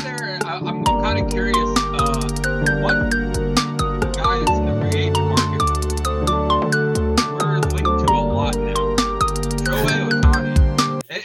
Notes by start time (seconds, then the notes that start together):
Already playing: D3 F#3 A3
0.18 closed hi-hat
0.41 cross-stick, closed hi-hat
0.61 D3 F#3
0.66 A3
0.81 D3
0.86 G1 D3 G3 A#3 G4 A#4 D5 A#5, closed hi-hat
0.91 A#3
1.09 G2
1.21 G1
1.31 A#4, closed hi-hat
1.54 C6, closed hi-hat
1.76 D6, snare, closed hi-hat
1.99 G1 D#6, closed hi-hat
2.06 closed hi-hat
2.14 closed hi-hat
2.21 closed hi-hat
2.29 closed hi-hat
2.36 closed hi-hat
2.44 C5 F#6, closed hi-hat
2.61 D3
2.66 G3 F#4 D5 G6, closed hi-hat
2.72 A#3
2.89 F#6
3.01 G1
3.11 A#4 G6, closed hi-hat
3.34 G1, closed hi-hat
3.57 D6, snare, closed hi-hat
3.79 G1 D#6, closed hi-hat
4.02 G1 C5, cross-stick, closed hi-hat
4.14 closed hi-hat
4.24 G1 A#4 D6
4.42 D3
4.47 D2 F#3 A3 A4 D5 A5, closed hi-hat
4.52 A3
4.70 A2
4.81 F#2
4.92 A4, closed hi-hat
5.15 A#5, closed hi-hat
5.37 C6, snare, closed hi-hat
5.60 D2 D6, closed hi-hat
5.67 closed hi-hat
5.75 closed hi-hat
5.82 closed hi-hat
5.90 closed hi-hat
5.97 closed hi-hat
6.05 C5 D#6, closed hi-hat
6.22 D3
6.27 F#3 D5 D6, closed hi-hat
6.32 A3
6.50 C6
6.62 D3
6.72 A4 F#6, closed hi-hat
6.95 D2, closed hi-hat
7.17 D6, snare, closed hi-hat
7.40 D3 D#6, closed hi-hat
7.63 D2, cross-stick, closed hi-hat
7.70 closed hi-hat
7.78 closed hi-hat
7.83 D3 F#3 C5 D6
7.88 A3
8.03 D3
8.08 G1 G3 A#3 G4 A#4 D5 A#5, closed hi-hat
8.13 A#3
8.30 G2
8.42 G1
8.53 A#4, closed hi-hat
8.75 C6, closed hi-hat
8.98 D6, snare, closed hi-hat
9.21 G1 D#6, closed hi-hat
9.28 closed hi-hat
9.36 closed hi-hat
9.43 closed hi-hat
9.51 closed hi-hat
9.58 closed hi-hat
9.66 C5 F#6, closed hi-hat
9.83 D3
9.88 G3 C5 G6, closed hi-hat
9.94 A#3
10.11 F#6
10.23 kick
10.33 G6, closed hi-hat
10.56 kick, closed hi-hat
10.78 D6, snare, closed hi-hat